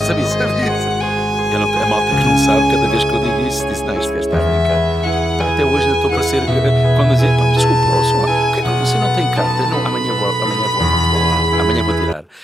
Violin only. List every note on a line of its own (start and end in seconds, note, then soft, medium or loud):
0.00 0.64 D#5 soft
0.62 1.02 F#5 soft
1.00 3.95 G#5 medium
4.30 5.05 E5 soft
5.04 5.42 F#5 soft
5.40 6.11 G#5 medium
6.11 6.49 F#5 soft
6.47 7.19 E5 soft
7.19 7.58 G#5 soft
7.56 8.29 A5 medium
8.27 8.64 G#5 medium
8.65 9.38 F#5 medium
9.36 9.74 A5 medium
9.72 12.13 B5 medium